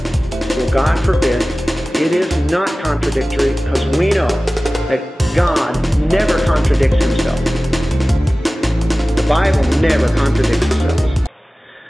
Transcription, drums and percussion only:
0.05 snare medium
0.14 kick loud
0.14 closed hi-hat medium
0.23 closed hi-hat soft
0.31 closed hi-hat medium
0.41 snare medium
0.50 snare loud
0.50 closed hi-hat medium
0.59 snare medium
0.59 closed hi-hat soft
0.67 kick medium
0.67 closed hi-hat medium
0.78 snare soft
0.86 kick loud
0.86 closed hi-hat medium
0.96 snare soft
1.04 kick medium
1.04 closed hi-hat medium
1.13 kick medium
1.13 closed hi-hat soft
1.22 snare loud
1.22 closed hi-hat medium
1.32 snare soft
1.40 snare loud
1.40 closed hi-hat medium
1.50 snare soft
1.58 closed hi-hat medium
1.68 snare loud
1.68 closed hi-hat medium
1.77 snare soft
1.77 closed hi-hat medium
1.86 closed hi-hat medium
1.95 snare loud
1.95 closed hi-hat medium
1.95 open hi-hat medium
2.04 snare soft
2.12 snare soft
2.12 closed hi-hat medium
2.21 snare soft
2.31 snare soft
2.31 closed hi-hat medium
2.49 closed hi-hat medium
2.67 snare loud
2.67 snare medium
2.67 closed hi-hat medium
2.85 closed hi-hat medium
3.03 snare medium
3.03 closed hi-hat medium
3.12 closed hi-hat soft
3.12 closed hi-hat medium
3.21 closed hi-hat medium
3.30 closed hi-hat medium
3.39 snare loud
3.39 snare medium
3.39 closed hi-hat medium
3.48 closed hi-hat soft
3.57 closed hi-hat medium
3.75 snare medium
3.75 closed hi-hat medium
3.75 closed hi-hat loud
3.93 snare medium
3.93 closed hi-hat medium
4.02 closed hi-hat soft
4.11 snare medium
4.11 snare loud
4.11 closed hi-hat medium
4.29 snare medium
4.29 closed hi-hat medium
4.47 snare medium
4.47 closed hi-hat medium
4.57 snare medium
4.66 snare medium
4.66 closed hi-hat medium
4.75 snare medium
4.75 closed hi-hat medium
5.20 kick loud
5.20 closed hi-hat medium
5.20 crash medium
5.38 kick loud
5.38 closed hi-hat medium
5.56 snare loud
5.56 closed hi-hat medium
5.74 closed hi-hat medium
5.84 snare medium
5.92 kick loud
5.92 closed hi-hat medium
6.10 closed hi-hat medium
6.20 snare medium
6.29 snare loud
6.29 closed hi-hat medium
6.38 snare medium
6.47 kick medium
6.47 closed hi-hat medium
6.56 snare soft
6.65 kick loud
6.65 closed hi-hat medium
6.74 snare soft
6.83 kick loud
6.83 closed hi-hat medium
6.92 kick medium
7.01 snare loud
7.01 closed hi-hat medium
7.10 snare soft
7.19 snare loud
7.19 closed hi-hat medium
7.28 snare soft
7.37 closed hi-hat medium
7.46 snare loud
7.46 closed hi-hat medium
7.55 snare soft
7.64 closed hi-hat medium
7.73 snare loud
7.73 closed hi-hat medium
7.82 snare soft
7.91 closed hi-hat medium
8.00 snare soft
8.09 kick loud
8.09 closed hi-hat medium
8.27 kick loud
8.27 closed hi-hat medium
8.45 snare loud
8.45 closed hi-hat medium
8.63 snare loud
8.63 closed hi-hat medium
8.81 closed hi-hat medium
8.90 snare loud
8.90 closed hi-hat medium
8.99 snare soft
9.09 closed hi-hat medium
9.17 snare loud
9.17 closed hi-hat medium
9.27 snare soft
9.35 closed hi-hat medium
9.45 snare soft
9.54 kick loud
9.54 closed hi-hat medium
9.63 snare soft
9.72 snare loud
9.72 closed hi-hat medium
9.81 kick medium
9.90 snare loud
9.90 closed hi-hat medium
9.99 snare soft
10.08 closed hi-hat medium
10.17 snare medium
10.26 closed hi-hat medium
10.35 snare soft
10.44 snare loud
10.44 closed hi-hat medium
10.53 snare loud
10.53 closed hi-hat medium
10.62 snare loud
10.62 closed hi-hat medium
10.71 snare loud
10.71 closed hi-hat medium
10.80 closed hi-hat medium
10.89 snare soft
10.98 kick loud
10.98 closed hi-hat medium
11.16 kick medium
11.16 closed hi-hat medium

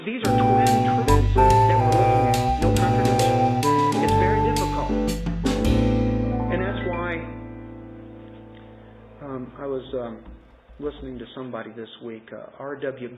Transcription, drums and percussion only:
0.25 ride medium
0.67 hi-hat pedal medium
0.67 ride medium
1.08 hi-hat pedal medium
1.08 ride medium
1.50 ride soft
1.92 ride soft
2.34 hi-hat pedal soft
2.34 ride medium
2.62 ride soft
2.76 ride medium
3.05 snare soft
3.05 ride soft
3.19 hi-hat pedal soft
3.19 ride medium
3.63 hi-hat pedal soft
3.63 ride medium
3.77 snare soft
3.92 snare soft
3.92 ride soft
4.08 ride soft
4.56 hi-hat pedal soft
4.56 ride medium
5.07 hi-hat pedal medium
5.07 mid tom soft
5.26 mid tom soft
5.45 snare medium
5.64 kick medium
5.64 crash medium
6.04 cymbal swell soft

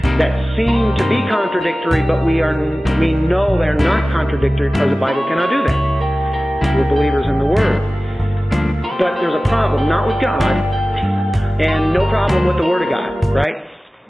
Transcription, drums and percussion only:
0.04 cajon bass loud
0.35 cajon slap soft
0.66 cajon slap soft
0.99 cajon slap medium
1.29 cajon slap soft
1.60 cajon slap soft
1.91 cajon bass loud
2.23 cajon slap soft
2.54 cajon slap soft
2.87 cajon slap medium
3.17 cajon slap soft
3.48 cajon slap soft
3.79 cajon bass medium
4.11 cajon slap soft
4.42 cajon slap soft
4.75 cajon slap medium
5.05 cajon slap soft
5.37 cajon slap soft
5.68 cajon bass loud
6.00 cajon slap soft
6.32 cajon slap soft
6.64 cajon slap loud
6.94 cajon slap soft
7.26 cajon slap soft
7.57 cajon bass loud
7.89 cajon slap soft
8.20 cajon slap soft
8.52 cajon slap medium
8.83 cajon slap soft
9.14 cajon slap soft
9.45 cajon bass medium
9.76 cajon slap soft
10.08 cajon slap soft
10.41 cajon slap loud
10.71 cajon slap soft
11.02 cajon slap soft
11.34 cajon bass medium
11.65 cajon slap soft
11.97 cajon slap soft
12.29 cajon slap loud
12.59 cajon slap soft
12.91 cajon slap soft
13.22 cajon bass loud

